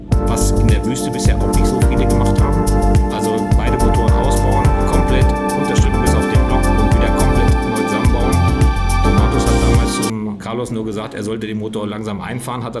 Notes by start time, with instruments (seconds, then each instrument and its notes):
0.11 fingered electric bass G1, tine electric piano G3 A#3 D4 F4 A4, string section F5 A5, kick, cabasa
0.27 cabasa
0.41 fingered electric bass G1, cabasa
0.56 fingered electric bass G1, cabasa
0.69 kick, cabasa
0.84 cabasa
0.98 cabasa
1.13 cabasa
1.25 fingered electric bass G1, kick, cabasa
1.40 tine electric piano G3 A#3 D4 F4 A4, cabasa
1.53 fingered electric bass F1, tine electric piano G3 A#3 D4 F4 A4, cabasa
1.69 cabasa
1.82 tine electric piano G3 A#3 D4 F4 A#4, kick, cabasa
1.97 fingered electric bass G1, cabasa
2.10 cabasa
2.25 cabasa
2.37 fingered electric bass G1, tine electric piano G3 A#3 D4 F4 A4, kick, cabasa
2.52 cabasa
2.66 fingered electric bass G1, cabasa
2.82 fingered electric bass G1, cabasa
2.95 kick, cabasa
3.10 cabasa
3.24 cabasa
3.38 cabasa
3.51 fingered electric bass G1, kick, cabasa
3.66 tine electric piano G3 A#3 D4 F4 A4, cabasa
3.79 fingered electric bass F1, tine electric piano G3 A#3 D4 F4 A4, cabasa
3.95 kick, cabasa
4.07 tine electric piano G3 A#3 D4 F4 A#4, kick, cabasa
4.23 fingered electric bass G1, cabasa
4.36 cabasa
4.52 cabasa
4.64 fingered electric bass F1, tine electric piano G3 C4 D4 F4 A4, string section G5 D6, kick, cabasa
4.80 cabasa
4.93 fingered electric bass F1, cabasa
5.08 fingered electric bass F1, cabasa
5.21 kick, cabasa
5.36 cabasa
5.49 cabasa
5.64 cabasa
5.77 fingered electric bass F1, kick, cabasa
5.93 tine electric piano G3 C4 D4 F4 A4, cabasa
6.06 fingered electric bass D2, tine electric piano G3 C4 D4 F4 A4, cabasa
6.22 cabasa
6.34 tine electric piano G3 C4 D4 F4 C5, kick, cabasa
6.50 fingered electric bass F1, cabasa
6.63 cabasa
6.78 cabasa
6.91 fingered electric bass F1, tine electric piano G3 C4 D4 F4 A4, kick, cabasa
7.07 cabasa
7.19 fingered electric bass F1, cabasa
7.35 fingered electric bass F1, cabasa
7.48 kick, cabasa
7.62 cabasa
7.76 cabasa
7.90 cabasa
8.05 fingered electric bass F1, kick, cabasa
8.19 tine electric piano G3 C4 D4 F4 A4, cabasa
8.32 fingered electric bass F2, cabasa
8.48 fingered electric bass C2, tine electric piano G3 C4 D4 F4 A4, kick, cabasa
8.61 kick, cabasa
8.76 fingered electric bass F1, cabasa
8.90 cabasa
9.04 tine electric piano G3 C4 D4 F4 A4, cabasa
9.17 fingered electric bass A#1, tine electric piano G3 C4 D4 F4 A#4, string section A#4, kick, cabasa
9.33 cabasa
9.46 fingered electric bass A#1, open hi-hat, cabasa
9.61 fingered electric bass A#1, cabasa
9.74 kick, cabasa
9.90 cabasa
10.02 open hi-hat, cabasa